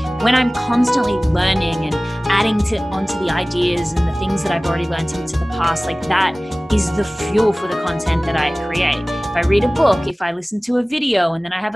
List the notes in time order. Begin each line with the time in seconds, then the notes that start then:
Already playing: D#2 D#3 C#5
0.04 F#3 B3 D#4 G#4 B4 F#5, pandeiro, maracas
0.18 F#4 G#4 A#4 B4 F#5, pandeiro
0.35 G#4 B4 F#5, pandeiro, maracas, surdo
0.54 G#1 G#2 F#4 G#4 B4 F#5, pandeiro, maracas, surdo
0.73 F#3 B3 D#4, pandeiro, maracas
0.87 F#4 G#4 B4 F#5, pandeiro
1.03 G#1 G#4 B4 F#5, pandeiro, maracas, surdo
1.23 G#1 D#3 F#3 B3 D#4, pandeiro, maracas, surdo
1.41 G#4 B4 F#5, pandeiro, maracas
1.55 F#4 G#4 B4 F#5, pandeiro
1.71 D#2 F3 G#3 D4 F#4 G#4 B4 F#5, pandeiro, maracas, surdo
1.91 A#1 A#2 D4 A#4 D5 G#5, pandeiro, maracas, surdo
2.09 pandeiro, maracas
2.24 F3 G#3 D4 G#4 A#4 D5 G#5, pandeiro, maracas
2.39 A#2 D4 A#4 D5 G#5, pandeiro, maracas, surdo
2.59 F2, pandeiro, maracas, surdo
2.77 F3 G#3 D4 A#4 D5 G#5, pandeiro, maracas
2.92 D4 A#4 D5 G#5, pandeiro
3.07 F3 G#3 D4 A#4 D5 G#5, pandeiro, maracas, surdo
3.27 A#1 A#2 D4 A#4 D5 G#5, pandeiro, maracas, surdo
3.45 F3 G#3 D4, pandeiro, maracas
3.60 G#1 D4 A#4 D5 G#5, pandeiro
3.75 A#4 D5 G#5, pandeiro, maracas, surdo
3.96 A#1 F2 F3 G#3 D4 G#4, pandeiro, maracas, surdo
4.13 A#4 D5 G#5, pandeiro, maracas
4.27 D2 D4 A#4 D5 G#5, pandeiro
4.44 A#3 C#4 D4 F#4 A#4 D5 G#5, pandeiro, maracas, surdo
4.63 D#2 D#3 D#4 A#4 C#5 F#5, pandeiro, maracas, surdo
4.84 pandeiro, maracas
4.95 A#3 C#4 D#4 A#4 C#5 F#5
4.99 F#4, pandeiro, maracas
5.12 D#3 D#4 A#4 C#5 F#5, pandeiro, maracas, surdo
5.33 A#1 A#2 C#5, pandeiro, maracas, surdo
5.50 A#3 C#4 A#4 C#5 F#5, pandeiro, maracas
5.54 F#4
5.64 D#4 A#4 C#5 D#5 F#5, pandeiro, maracas
5.80 A#3 C#4 F#4 A#4 C#5 F#5, pandeiro, maracas, surdo
6.00 D#2 D#3 D#4 A#4 C#5 F#5, pandeiro, maracas, surdo
6.20 A#3 C#4 F#4, pandeiro, maracas
6.33 D#4 A#4 C#5 F#5, pandeiro
6.49 D#2 A#4 C#5 F#5, pandeiro, maracas, surdo
6.70 D#2 A#2 A#3 C#4 F#4 A#4, pandeiro, maracas, surdo
6.87 A#4 C#5 F#5, pandeiro, maracas
7.01 D#4 A#4 C#5 F#5, pandeiro
7.18 D#2 B3 D#4 G#4 A#4 C#5 F#5, pandeiro, maracas, surdo
7.36 F2 F3 D#4 G#4 B4 F5, pandeiro, maracas, surdo
7.57 C#5, pandeiro, maracas
7.69 B3 D#4 G#4 B4 D#5 F5, pandeiro
7.86 F3 D#4 G#4 B4 F5, pandeiro, maracas, surdo
8.06 B1 F3 B4, pandeiro, maracas, surdo
8.23 B3 D#4 G#4 B4 C#5 F5, pandeiro, maracas
8.38 D#4 G#4 B4 D5 F5, pandeiro
8.54 G#4 B4 F5, pandeiro, maracas, surdo
8.73 A#1 A#2 F3 G#3 D4 A#4 D5 G#5, pandeiro, maracas, surdo
8.92 F3 G#3 D4 D#5, pandeiro, maracas
9.07 D4 A#4 D5 G#5, pandeiro, maracas
9.22 A#1 A#4 D5 G#5, pandeiro, maracas, surdo
9.43 A#1 F2 F3 G#3 D4, pandeiro, maracas, surdo
9.60 A#4 D5 G#5, pandeiro, maracas
9.75 D4 A#4 D5 G#5, pandeiro, maracas
9.91 D2 A#3 C#4 D4 F#4 A#4 D5 G#5, pandeiro, maracas, surdo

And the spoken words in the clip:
when i'm constantly learning and adding to onto the ideas and the things that i've already learned into the past like that is the fuel for the content that I create. If I read a book, if I listen to a video, and then I have